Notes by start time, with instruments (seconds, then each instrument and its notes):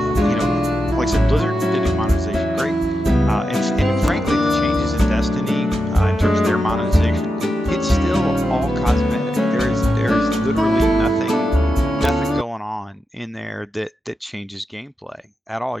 Already playing: upright bass D2, nylon-string guitar B2 A3 D4 F#4, tenor saxophone F#4
0.15 upright bass E2, nylon-string guitar E3 G#3 D4 F4, kick, closed hi-hat, shaker
0.21 tenor saxophone D4
0.39 upright bass B1, nylon-string guitar G#3 D4 F4, cross-stick, closed hi-hat, shaker
0.64 closed hi-hat, shaker
0.88 tenor saxophone E4, kick, closed hi-hat, shaker
1.12 upright bass A1, nylon-string guitar A2 F#3 C#4 E4, kick, cross-stick, closed hi-hat, shaker
1.36 tenor saxophone F#4, closed hi-hat, shaker
1.60 nylon-string guitar F#3 C#4 E4, closed hi-hat, shaker
1.85 upright bass E2, kick, cross-stick, closed hi-hat, shaker
2.09 upright bass E2, nylon-string guitar E3, kick, closed hi-hat, shaker
2.33 upright bass E2, nylon-string guitar F#3 C#4 E4, closed hi-hat, shaker
2.58 cross-stick, closed hi-hat, shaker
2.62 tenor saxophone E4
2.82 kick, closed hi-hat, shaker
3.05 upright bass C#2, nylon-string guitar C#3 G3 B3 E4, kick, closed hi-hat, shaker
3.10 tenor saxophone B3
3.29 closed hi-hat, shaker
3.53 nylon-string guitar G3 B3 E4, cross-stick, closed hi-hat, shaker
3.78 upright bass G2, tenor saxophone C4, kick, closed hi-hat, shaker
4.01 nylon-string guitar F#2 E3 A#3 D4, upright bass F#2, kick, closed hi-hat, shaker
4.25 upright bass D2, nylon-string guitar E3 A#3 D4, cross-stick, closed hi-hat, shaker
4.30 tenor saxophone D4
4.50 closed hi-hat, shaker
4.74 kick, closed hi-hat, shaker
4.98 upright bass B1, nylon-string guitar B2 F#3 A3 D4, kick, cross-stick, closed hi-hat, shaker
5.22 closed hi-hat, shaker
5.47 nylon-string guitar F#3 A3 D4, closed hi-hat, shaker
5.71 upright bass F#2, kick, cross-stick, closed hi-hat, shaker
5.95 upright bass F#2, nylon-string guitar F#2, kick, closed hi-hat, shaker
6.00 tenor saxophone A3
6.20 upright bass F#2, nylon-string guitar F#3 A3 D4, tenor saxophone G#3, closed hi-hat, shaker
6.44 tenor saxophone F#3, cross-stick, closed hi-hat, shaker
6.69 tenor saxophone G3, kick, closed hi-hat, shaker
6.92 upright bass E2, nylon-string guitar E3 A3 D4 G4, kick, closed hi-hat, shaker
7.17 closed hi-hat, shaker
7.40 nylon-string guitar A3 D4 G4, cross-stick, closed hi-hat, shaker
7.65 upright bass E2, tenor saxophone C#4, kick, closed hi-hat, shaker
7.89 upright bass D#2, nylon-string guitar D#3 G3 C#4 F4, kick, closed hi-hat, shaker
8.13 upright bass A#1, nylon-string guitar G3 C#4 F4, cross-stick, closed hi-hat, shaker
8.37 closed hi-hat, shaker
8.43 tenor saxophone C4
8.62 tenor saxophone B3, kick, closed hi-hat, shaker
8.86 upright bass D2, nylon-string guitar D3 F#3 A3 C#4, kick, cross-stick, closed hi-hat, shaker
9.10 closed hi-hat, shaker
9.34 nylon-string guitar F#3 A3 C#4, closed hi-hat, shaker
9.39 tenor saxophone C#4
9.59 upright bass A1, kick, cross-stick, shaker
9.83 upright bass A1, nylon-string guitar A2, kick, closed hi-hat, shaker
10.07 upright bass A1, nylon-string guitar F#3 A3 C#4, tenor saxophone D4, closed hi-hat, shaker
10.32 cross-stick, closed hi-hat, shaker
10.56 tenor saxophone E4, kick, closed hi-hat, shaker
10.80 upright bass G1, nylon-string guitar G3 B3 A4, kick, closed hi-hat, shaker
11.04 closed hi-hat, shaker
11.28 nylon-string guitar B3 F4 A4, cross-stick, closed hi-hat, shaker
11.32 tenor saxophone D4
11.52 upright bass D2, tenor saxophone C#4, kick, closed hi-hat, shaker
11.76 upright bass D2, nylon-string guitar D3, kick, closed hi-hat, shaker
12.01 upright bass D2, nylon-string guitar B3 F4 A4, cross-stick, closed hi-hat, shaker
12.25 closed hi-hat, shaker
12.30 tenor saxophone D4